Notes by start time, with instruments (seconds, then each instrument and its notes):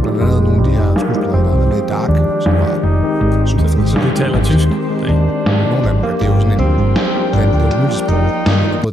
Already playing: string section F4 D5 A#5
0.02 tine electric piano F3 G#3 D#4 G4, cabasa
0.20 fingered electric bass F1, clean electric guitar G#3 D#4 G4, tenor saxophone G#3, string section G4, closed hi-hat
0.58 fingered electric bass C2, tine electric piano F3 G3 D#4 G4, tenor saxophone G3, closed hi-hat, cabasa
0.77 fingered electric bass F1, clean electric guitar G#3 D#4 G4, cabasa
0.96 tenor saxophone A#3, snare, closed hi-hat
1.14 tine electric piano F3 G#3 D#4 G4, clean electric guitar G#3 D#4 F4
1.33 fingered electric bass F1, tenor saxophone C4, closed hi-hat, cabasa
1.53 fingered electric bass C2, cabasa
1.70 clean electric guitar G#3 D#4 G4, closed hi-hat, cabasa
1.89 tine electric piano D#3 F3 G#3 G4
2.08 fingered electric bass D#2, tenor saxophone D4, closed hi-hat, cabasa
2.28 cabasa
2.45 fingered electric bass F2, tine electric piano D#3 F3 G#3 G4, snare, closed hi-hat
2.83 fingered electric bass F1, tenor saxophone D#4, muted clean electric guitar stroke, closed hi-hat, cabasa
3.02 tine electric piano D#3 G#3 C4 G4, cabasa
3.20 fingered electric bass G#1, clean electric guitar G#3 C4 G4, string section C5, closed hi-hat, cabasa
3.58 fingered electric bass D#2, tine electric piano D#3 G#3 C4 G4, closed hi-hat, cabasa
3.77 fingered electric bass G#1, clean electric guitar G#3 C4 G4, cabasa
3.96 snare, closed hi-hat, cabasa
4.14 tine electric piano D#3 G#3 C4 G4, clean electric guitar G#3 C4 G4
4.34 fingered electric bass G#1, snare, closed hi-hat, cabasa
4.53 fingered electric bass D#2, cabasa
4.70 clean electric guitar G#3 C4 A#4, closed hi-hat, cabasa
4.90 tine electric piano D#3 G#3 C4 G4
5.08 fingered electric bass D#2, tenor saxophone D4, closed hi-hat, cabasa
5.28 muted fingered electric bass stroke, cabasa
5.45 fingered electric bass G#2, tine electric piano D#3 G#3 C4 G4, snare, closed hi-hat, cabasa
5.83 fingered electric bass G#1, muted clean electric guitar stroke, closed hi-hat, cabasa
6.02 tine electric piano F3 A#3 D4 G4, tenor saxophone A#3, cabasa
6.20 fingered electric bass G1, clean electric guitar G3 A#3 F4, string section F4 A#4 G5, closed hi-hat, cabasa
6.58 fingered electric bass D2, tine electric piano F3 A#3 D4 G4, tenor saxophone C4, closed hi-hat, cabasa
6.77 fingered electric bass G1, clean electric guitar G3 A#3 F4, cabasa
6.96 snare, closed hi-hat, cabasa
7.14 tine electric piano F3 A#3 D4 G4, clean electric guitar G3 A#3 F4
7.33 fingered electric bass G1, tenor saxophone D4, closed hi-hat, cabasa
7.53 fingered electric bass D2, cabasa
7.70 clean electric guitar G3 A#3 F4, closed hi-hat, cabasa
7.89 tine electric piano F3 A#3 G4 D5
8.09 fingered electric bass F1, tenor saxophone D#4, closed hi-hat, cabasa
8.28 muted fingered electric bass stroke, cabasa
8.45 fingered electric bass G2, tine electric piano D#3 A#3 F4 D5, snare, closed hi-hat, cabasa